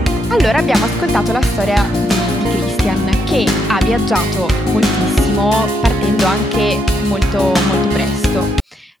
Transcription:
Already playing: A#3 D#4
0.06 A#1 F3 A#3 D4 F4, kick, closed hi-hat
0.23 closed hi-hat
0.40 A#1 D4, kick, closed hi-hat
0.57 F3 A#3 D4 F4, closed hi-hat
0.74 A#1 A#3, snare, clap, closed hi-hat, tambourine
0.92 closed hi-hat
1.08 G#1 F3 A#3 D4 F4, closed hi-hat
1.26 closed hi-hat
1.43 A#1 A#3, kick, closed hi-hat
1.60 closed hi-hat
1.77 A#1 D4, kick, clap, closed hi-hat
1.93 F3 A#3 D4 F4, closed hi-hat
2.11 A#1 F4, snare, clap, closed hi-hat, tambourine
2.28 C4 G#4, closed hi-hat
2.45 A#1 A#3 D4 A#4, open hi-hat
2.62 F4 D5, closed hi-hat
2.78 G#1 D#3 G#3 C4 D#4 F#4, kick, closed hi-hat
2.96 closed hi-hat
3.13 G#1 C4, kick, closed hi-hat
3.29 G#3 C4 D#4 F#4, closed hi-hat
3.47 G#1 G#3, snare, clap, closed hi-hat, tambourine
3.64 closed hi-hat
3.81 F#1 G#3 C4 D#4 F#4, kick, closed hi-hat
3.98 closed hi-hat
4.15 G#1 G#3, closed hi-hat
4.33 closed hi-hat
4.50 G#1 C4, kick, clap, closed hi-hat
4.66 G#3 C4 D#4 F#4, closed hi-hat
4.83 G#1 F#4, snare, clap, closed hi-hat, tambourine
5.00 G#3 C4 D#4 F#4, closed hi-hat
5.17 C#2 G#3 C#4 F4 G#4, kick, open hi-hat
5.35 closed hi-hat
5.52 G#3 F4, closed hi-hat
5.68 closed hi-hat
5.85 C#2 C#4, kick, closed hi-hat
6.02 G#3 C#4 F4 G#4, closed hi-hat
6.19 C#2 G#3, snare, clap, closed hi-hat, tambourine
6.36 closed hi-hat
6.53 C#2 G#3 C#4 F4 G#4, closed hi-hat
6.70 closed hi-hat
6.88 C#2 G#3, kick, closed hi-hat
7.05 closed hi-hat
7.22 C#2 C#4, kick, clap, closed hi-hat
7.38 G#3 C#4 F4 G#4, closed hi-hat
7.55 C#2 F4, snare, clap, closed hi-hat, tambourine
7.73 G#3 C#4 F4 G#4, closed hi-hat
7.90 C#2 G#3, open hi-hat
8.07 closed hi-hat
8.23 G#1 D#3 G#3 C4 D#4 G#4, kick, closed hi-hat
8.41 closed hi-hat

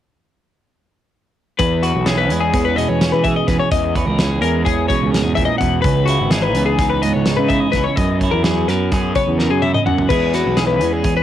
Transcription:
1.59 E2 B4, kick, closed hi-hat
1.83 F#4 B4, closed hi-hat
1.95 B1
2.06 E3 C#4 G#4, snare, closed hi-hat
2.18 B4
2.30 E2 G#3, closed hi-hat
2.40 G#4
2.54 E2 C#4, kick, closed hi-hat
2.65 B4
2.76 B2 G#3 D#5, closed hi-hat
2.89 E2 C#5
3.01 C#4, snare, closed hi-hat
3.12 E3 B4
3.24 G#4 E5, kick, closed hi-hat
3.36 D#5
3.47 E2 B4, kick, snare, closed hi-hat
3.60 C#5
3.71 E2 D#5, kick, closed hi-hat
3.95 B4 C#5, kick, closed hi-hat
4.06 C#2 A#4
4.19 E3 C#4 G#4, snare, closed hi-hat
4.42 E2 G#3 A#4, closed hi-hat
4.65 E2 C#4 G#4, kick, closed hi-hat
4.88 B2 G#3 C#5, kick, closed hi-hat
5.02 C#2
5.11 G#2 A#4, snare, closed hi-hat
5.22 E2 G#4
5.35 A#2 E5, kick, closed hi-hat
5.45 D#5
5.58 E2 B2 F#5, kick, closed hi-hat
5.82 C#2 C#3 B4, kick, closed hi-hat
6.06 E4 F#4, closed hi-hat
6.21 G#1
6.31 E3 D#4 G#4, snare, closed hi-hat
6.42 B4
6.55 C#2 B3, closed hi-hat
6.66 G#4
6.79 C#2 D#4, kick, snare, closed hi-hat
6.90 B4
7.02 G#2 B3 D#5, closed hi-hat
7.13 C#2 C#5
7.26 D#4, snare, closed hi-hat
7.37 C#3 B4
7.48 E5, kick, closed hi-hat
7.53 E4
7.60 D#5
7.72 C#2 B4, kick, snare, closed hi-hat
7.76 C#3
7.84 C#5
7.96 F#2 D#5, kick, closed hi-hat
8.20 E4 C#5, kick, closed hi-hat
8.31 E2 A#4
8.43 F#3 C#4 G#4, snare, closed hi-hat
8.68 F#2 B3 A#4, snare, closed hi-hat
8.92 F#2 C#4 G#4, kick, snare, closed hi-hat
9.15 C#3 B3 C#5, kick, closed hi-hat
9.27 E2
9.39 C#4 A#4, snare
9.50 F#2 G#4
9.62 E4 E5, high tom
9.74 D#5, mid tom
9.85 F#2 F#5, mid tom
9.98 floor tom
10.09 E2 E3 G#3 C#4 G#4 B4, kick, closed hi-hat, crash
10.34 F#4 B4, snare, closed hi-hat
10.46 B1
10.57 E3 C#4 G#4, snare, closed hi-hat
10.67 B4
10.81 E2 G#3, closed hi-hat
10.93 G#4
11.04 E2 C#4, kick, closed hi-hat
11.17 B4

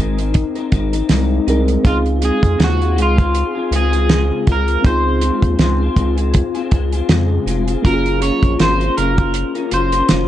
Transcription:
Already playing: G#1 G#3 C4 D#4 G#4 A#4
0.00 C4 D#4 A#4
0.18 C4 D#4 A#4, closed hi-hat
0.34 kick, closed hi-hat
0.55 C4 D#4 A#4, closed hi-hat
0.72 G#1 G#3 C4 D#4 A#4, kick, closed hi-hat
0.93 C4 D#4 A#4, closed hi-hat
1.09 C2 G#3 C4 D#4 A#4, snare, closed hi-hat
1.47 C2 G#3 C4 D#4 G#4 A#4, closed hi-hat
1.68 closed hi-hat
1.83 C#2 C#3 G#3 C4 D#4 F4 G#4 F5, kick, closed hi-hat
1.88 G#4
2.06 closed hi-hat
2.21 G#3 C4 F4 G#4, closed hi-hat
2.42 F2, kick, closed hi-hat
2.58 D#2 C#3 G#3 C4 F4 G#4, snare, closed hi-hat
2.64 F#4
2.79 C4 F4 G#4, closed hi-hat
2.96 C#2 G#3 C4 F4 G#4, closed hi-hat
3.02 F4
3.17 C4 F4 G#4, kick, closed hi-hat
3.35 closed hi-hat
3.55 C4 F4 G#4
3.71 C#2 G#3 C4 F4 G#4, closed hi-hat
3.76 G#4
3.92 C4 F4 G#4, closed hi-hat
4.09 C#3 G#3 C4 F4 G#4, snare, closed hi-hat
4.46 C#2 G#3 C4 F4 G#4, kick, closed hi-hat
4.52 A#4
4.68 closed hi-hat
4.82 C#2 C#3 G#3 C4 D#4 F4 G#4, kick, closed hi-hat
4.86 G#4 C5
5.21 G#3 C4 F4 G#4, closed hi-hat
5.42 D#2, kick, closed hi-hat
5.59 C#2 C#3 G#3 C4 F4 G#4, snare, closed hi-hat
5.79 C4 F4 G#4
5.96 C#2 G#3 C4 F4 G#4, kick, closed hi-hat
6.17 C4 F4 G#4, closed hi-hat
6.34 kick, closed hi-hat
6.54 C4 F4 G#4, closed hi-hat
6.71 C#2 G#3 C4 F4 G#4, kick, closed hi-hat
6.92 C4 F4 G#4, closed hi-hat
7.09 F2 C#3 G#3 C4 F4 G#4, snare, closed hi-hat
7.46 F1 G#3 C4 F4 G#4, closed hi-hat
7.66 C4 F4 G#4, closed hi-hat
7.82 F#1 F#3 A#3 C#4 F4 A#4, kick, closed hi-hat
7.87 F#4
7.94 G#4
8.06 closed hi-hat
8.21 F#3 C#4 F4 A#4 C#5, closed hi-hat
8.43 A#1, kick, closed hi-hat
8.59 G#1 F#3 C#4 F4 A#4 C5, snare, closed hi-hat
8.79 C#4 F4 A#4, closed hi-hat
8.97 F#1 F#3 C#4 F4 A#4, closed hi-hat
9.17 C#4 F4 A#4, kick, closed hi-hat
9.34 closed hi-hat
9.55 C#4 F4 A#4, closed hi-hat
9.71 F#1 F#3 C#4 F4 A#4 C5, closed hi-hat
9.92 C#4 F4 A#4, closed hi-hat
10.09 F#1 F#3 C#4 F4 A#4, snare, closed hi-hat

